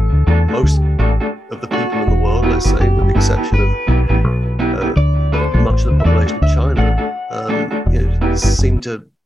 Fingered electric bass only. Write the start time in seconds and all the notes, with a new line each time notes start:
0.12 D2
0.27 E2
0.63 D2
0.99 A1
2.07 E1
2.65 G1
2.79 F#1
3.01 F#1
3.16 G1
3.52 G1
3.88 B1
4.10 A1
4.24 B1
4.96 D2
5.54 B1
5.69 A1
5.91 D2
6.05 E2
6.41 D2
6.78 A1
7.86 E1
8.44 G1
8.58 F#1